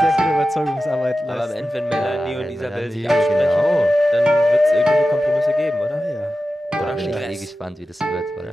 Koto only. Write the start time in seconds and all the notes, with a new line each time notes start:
Already playing: A#4
0.18 A4
1.92 G4
3.10 A4
4.26 A#4
4.86 A4
6.72 G4
8.01 A4